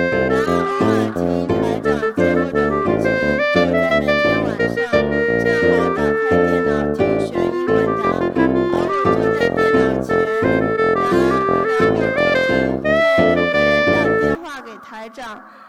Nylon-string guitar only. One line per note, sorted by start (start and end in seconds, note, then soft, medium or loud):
0.12 0.36 C4 medium
0.12 0.36 F4 medium
0.12 0.36 A4 medium
0.80 1.04 C4 medium
0.80 1.05 F4 medium
0.80 1.05 A4 medium
1.49 1.73 C4 medium
1.49 1.73 F4 medium
1.49 1.73 A4 medium
2.17 2.42 D4 medium
2.17 2.42 F4 medium
2.17 2.42 A4 medium
2.85 3.10 D4 medium
2.85 3.10 F4 medium
2.85 3.10 G4 medium
3.54 3.79 D4 medium
3.54 3.79 F4 medium
3.54 3.79 A4 medium
4.24 4.48 D4 medium
4.24 4.48 F4 medium
4.24 4.48 A4 medium
4.92 5.17 D4 medium
4.92 5.17 F4 medium
4.92 5.17 A#4 medium
5.62 5.86 D4 medium
5.62 5.86 F4 medium
5.62 5.86 A#4 medium
6.31 6.54 D4 medium
6.31 6.55 F4 medium
6.31 6.55 A4 medium
6.99 7.23 D4 medium
6.99 7.23 F4 medium
6.99 7.23 G4 medium
7.68 7.92 C4 medium
7.68 7.92 F4 medium
7.68 7.92 A4 medium
8.36 8.60 C4 medium
8.36 8.60 F4 medium
8.36 8.60 A4 medium
9.04 9.29 C4 medium
9.04 9.29 F4 medium
9.04 9.29 A4 medium
9.73 9.98 C4 medium
9.73 9.98 F4 medium
9.73 9.98 A4 medium
10.42 10.66 C4 medium
10.42 10.67 F4 medium
10.42 10.67 A4 medium
11.11 11.35 C4 medium
11.11 11.35 F4 medium
11.11 11.36 A4 medium
11.79 12.04 C4 medium
11.79 12.04 F4 medium
11.79 12.04 A4 medium
12.49 12.73 C4 medium
12.49 12.73 F4 medium
12.49 12.73 A4 medium
13.18 13.42 D4 medium
13.18 13.42 F4 medium
13.18 13.42 A4 medium
13.87 14.11 D4 medium
13.87 14.11 F4 medium
13.87 14.11 A4 medium